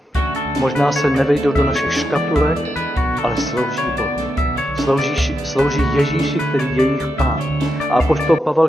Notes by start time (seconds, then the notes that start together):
0.15 D2 D3 A3 C#4 F#4, kick, closed hi-hat
0.19 F#4
0.35 D3 A4, closed hi-hat
0.45 D2
0.55 A3, snare, closed hi-hat
0.75 D3 C#4 B4, closed hi-hat
0.96 A4 C#5, closed hi-hat
1.05 D2
1.14 D5, closed hi-hat
1.35 D2 A3, closed hi-hat
1.55 E2 E3 G#3 B3 D4 E5, kick, closed hi-hat
1.76 E3 C#5, closed hi-hat
1.85 E2
1.95 G#3, snare, closed hi-hat
2.15 E3 B3 D5, closed hi-hat
2.36 D4 E5, kick, closed hi-hat
2.46 E2
2.56 A3 D5, closed hi-hat
2.65 B3
2.76 E2 G#3 B4, closed hi-hat
2.95 B1 B2 F#4, kick, closed hi-hat
3.15 D3 A4, closed hi-hat
3.27 B1
3.37 A3, snare, closed hi-hat
3.57 B2 B3 B4, closed hi-hat
3.77 D4 C#5, snare, closed hi-hat
3.86 B1
3.97 B3 D5, closed hi-hat
4.16 B1 A3, snare, closed hi-hat
4.37 B1 B2 E5, kick, closed hi-hat
4.56 D3 C#5, closed hi-hat
4.68 B1
4.78 A3, snare, closed hi-hat
4.97 B2 B3 D5, closed hi-hat
5.16 D4 E5, kick, closed hi-hat
5.28 B1
5.37 B3 D5, closed hi-hat
5.58 B1 A3 B4, closed hi-hat
5.77 D2 F#4, kick, closed hi-hat
5.96 D3 A4, closed hi-hat
6.00 snare
6.09 D2
6.19 A3, snare, closed hi-hat
6.39 D3 C#4 B4, snare, closed hi-hat
6.59 A4 C#5, closed hi-hat
6.70 D2
6.79 D5, closed hi-hat
7.00 D2 A3, closed hi-hat
7.18 D2 E5, kick, closed hi-hat
7.38 D3 C#5, closed hi-hat
7.50 D2
7.60 A3, snare, closed hi-hat
7.80 D3 C#4 D5, closed hi-hat
8.00 A4 E5, kick, closed hi-hat
8.11 D2
8.19 C#4 D5, snare, closed hi-hat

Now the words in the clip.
Možná se nevejdou do našich škatulek, ale slouží Bohu. Slouží, slouží Ježíši, který je jejich pán. A apoštol Pavel